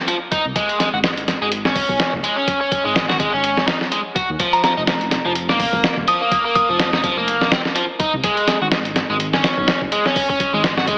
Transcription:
0.08 0.16 F3 medium
0.08 closed hi-hat medium
0.32 0.44 D#4 loud
0.32 kick loud
0.32 closed hi-hat medium
0.45 0.52 C2 medium
0.56 0.79 G#3 medium
0.56 kick loud
0.56 closed hi-hat medium
0.69 closed hi-hat soft
0.80 0.88 G#3 medium
0.80 snare soft
0.80 closed hi-hat medium
0.93 1.33 G#1 loud
0.93 0.98 F#4 medium
1.04 1.09 G#3 medium
1.04 snare loud
1.04 closed hi-hat medium
1.17 closed hi-hat soft
1.28 snare soft
1.28 closed hi-hat medium
1.41 1.81 G#1 medium
1.41 1.48 G#3 medium
1.52 closed hi-hat medium
1.65 2.12 C#4 medium
1.65 snare soft
1.76 kick medium
1.76 open hi-hat medium
1.89 2.03 B1 medium
1.89 kick medium
2.00 snare loud
2.00 closed hi-hat medium
2.13 2.20 F#1 loud
2.13 kick loud
2.24 2.37 G#3 medium
2.24 closed hi-hat medium
2.37 2.60 C#4 medium
2.48 kick loud
2.48 closed hi-hat medium
2.61 2.84 C#4 medium
2.72 kick medium
2.72 closed hi-hat medium
2.85 3.25 G#1 loud
2.85 2.94 G#3 medium
2.95 3.04 G#3 medium
2.95 snare loud
2.95 closed hi-hat medium
3.09 3.16 F#4 medium
3.09 snare medium
3.19 3.32 G#3 medium
3.19 kick medium
3.19 closed hi-hat medium
3.33 3.73 G#1 medium
3.33 3.67 C#4 medium
3.44 closed hi-hat medium
3.57 snare medium
3.67 3.76 D#4 medium
3.67 snare loud
3.67 closed hi-hat medium
3.81 snare soft
3.92 4.00 G#3 medium
3.92 closed hi-hat medium
4.16 4.28 F#4 loud
4.16 kick medium
4.16 closed hi-hat medium
4.29 4.36 D#2 medium
4.40 4.62 F3 medium
4.40 kick loud
4.40 closed hi-hat medium
4.53 4.60 A#5 medium
4.53 closed hi-hat soft
4.64 4.72 F3 medium
4.64 4.73 A#5 medium
4.64 snare soft
4.64 closed hi-hat medium
4.77 5.17 F1 loud
4.77 4.81 D#4 medium
4.87 4.93 F3 medium
4.87 snare loud
4.87 closed hi-hat medium
5.01 closed hi-hat soft
5.11 snare soft
5.11 closed hi-hat medium
5.25 5.65 F1 medium
5.25 5.32 F3 medium
5.35 closed hi-hat medium
5.49 5.96 A#3 medium
5.49 snare soft
5.60 kick medium
5.60 open hi-hat medium
5.73 5.87 G#1 loud
5.73 kick loud
5.84 snare loud
5.84 closed hi-hat medium
5.97 6.04 D#1 loud
5.97 kick loud
6.08 6.20 F3 medium
6.08 6.46 D#6 medium
6.08 closed hi-hat medium
6.21 6.44 A#3 medium
6.32 kick loud
6.32 closed hi-hat medium
6.45 6.68 A#3 medium
6.55 6.93 D#6 medium
6.55 kick medium
6.55 closed hi-hat medium
6.69 7.09 F1 loud
6.69 6.78 F3 medium
6.79 6.88 F3 medium
6.79 snare loud
6.79 closed hi-hat medium
6.93 7.00 D#4 medium
6.93 snare medium
7.04 7.16 F3 medium
7.04 kick medium
7.04 closed hi-hat medium
7.17 7.57 F1 medium
7.17 7.51 A#3 medium
7.28 closed hi-hat medium
7.41 snare medium
7.52 7.60 C4 medium
7.52 snare loud
7.52 closed hi-hat medium
7.65 snare soft
7.75 7.84 F3 medium
7.75 closed hi-hat medium
8.00 8.12 D#4 loud
8.00 kick medium
8.00 closed hi-hat medium
8.13 8.20 C2 medium
8.24 8.47 G#3 medium
8.24 kick loud
8.24 closed hi-hat medium
8.37 closed hi-hat soft
8.47 8.56 G#3 medium
8.47 snare soft
8.47 closed hi-hat medium
8.61 9.01 G#1 loud
8.61 8.66 F#4 medium
8.72 8.77 G#3 medium
8.72 snare loud
8.72 closed hi-hat medium
8.85 closed hi-hat soft
8.96 snare medium
8.96 closed hi-hat medium
9.09 9.49 G#1 medium
9.09 9.16 G#3 medium
9.20 closed hi-hat medium
9.33 9.80 C#4 medium
9.33 snare medium
9.44 snare loud
9.44 closed hi-hat medium
9.57 9.71 B1 loud
9.57 kick loud
9.68 snare loud
9.68 closed hi-hat medium
9.81 9.88 F#1 loud
9.81 kick loud
9.92 10.05 G#3 medium
9.92 closed hi-hat medium
10.06 10.28 C#4 medium
10.06 snare soft
10.16 kick medium
10.16 open hi-hat medium
10.29 10.52 C#4 medium
10.29 kick medium
10.40 kick medium
10.40 closed hi-hat medium
10.53 10.93 G#1 loud
10.53 10.63 G#3 medium
10.64 10.73 G#3 medium
10.64 snare loud
10.64 closed hi-hat medium
10.77 10.84 F#4 medium
10.77 snare medium
10.87 10.97 G#3 medium
10.87 kick medium
10.87 closed hi-hat medium

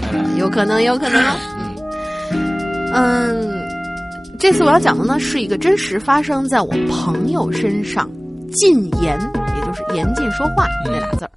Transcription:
0.00 0.10 C#2 loud
0.00 snare medium
0.10 2.27 F3 medium
0.10 2.28 G#3 medium
0.10 2.28 C4 medium
0.10 2.29 D#4 medium
0.10 0.91 G#4 medium
0.10 2.29 G5 medium
0.10 shaker medium
0.26 shaker soft
0.39 shaker medium
0.54 shaker medium
0.67 shaker medium
0.81 shaker soft
0.94 1.80 G#4 medium
0.94 shaker medium
1.09 shaker soft
1.22 shaker medium
1.50 shaker medium
1.64 shaker soft
1.77 2.35 D#5 medium
1.77 shaker medium
1.91 shaker medium
2.04 shaker medium
2.19 shaker soft
2.31 4.47 F3 medium
2.31 4.48 G#3 medium
2.31 4.48 C4 medium
2.31 4.49 D#4 medium
2.31 4.49 G4 medium
2.31 3.43 F5 loud
2.31 shaker medium
2.46 shaker soft
2.59 shaker medium
2.74 shaker medium
2.87 shaker medium
3.01 shaker soft
3.15 shaker medium
3.29 shaker medium
3.42 4.21 F5 medium
3.42 shaker medium
3.70 shaker medium
3.84 shaker soft
3.97 shaker medium
4.12 shaker medium
4.25 shaker medium
4.39 shaker soft
4.51 6.68 E3 medium
4.51 6.68 B3 medium
4.51 6.69 C#4 medium
4.51 6.69 D#4 medium
4.51 6.69 G#4 medium
4.51 shaker medium
4.66 shaker soft
4.80 shaker medium
4.94 shaker medium
5.07 shaker medium
5.22 shaker soft
5.35 shaker medium
5.49 shaker medium
5.62 shaker medium
5.90 shaker medium
6.04 shaker soft
6.17 shaker medium
6.32 shaker medium
6.45 shaker medium
6.59 shaker soft
6.71 8.88 E3 medium
6.71 8.88 B3 medium
6.71 8.89 C#4 medium
6.71 8.89 D#4 medium
6.71 8.90 F#4 medium
6.71 shaker medium
6.87 shaker medium
7.00 shaker medium
7.14 cross-stick medium
7.14 shaker medium
7.27 shaker medium
7.42 shaker soft
7.55 cross-stick medium
7.55 shaker medium
7.69 shaker medium
8.93 9.32 F1 loud
8.93 9.32 G#4 loud
8.93 kick loud
8.93 shaker medium
9.07 shaker medium
9.20 shaker loud
9.34 9.73 F1 loud
9.34 9.73 G#4 medium
9.34 cross-stick medium
9.34 shaker medium
9.48 kick loud
9.48 shaker medium
9.62 cross-stick loud
9.62 shaker soft
9.75 9.95 D#5 loud
9.75 shaker medium
9.89 cross-stick loud
9.89 shaker medium
9.97 10.05 G#5 medium
10.03 10.42 G#1 loud
10.03 10.58 F5 loud
10.03 kick loud
10.03 shaker medium
10.17 cross-stick loud
10.30 shaker medium
10.44 10.87 F1 medium
10.44 shaker medium
10.58 10.84 F5 loud
10.58 kick loud
10.58 shaker medium
10.72 shaker medium
10.85 11.11 G#1 loud
10.85 11.16 D#5 loud
10.85 cross-stick medium
10.85 shaker medium
11.00 shaker medium
11.13 11.19 F1 loud
11.13 11.19 C5 loud
11.13 kick loud
11.13 shaker medium

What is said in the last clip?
来来，有可能，有可能。嗯嗯，这次我要讲的呢，是一个真实发生在我朋友身上。禁言，也就是严禁说话那俩字儿。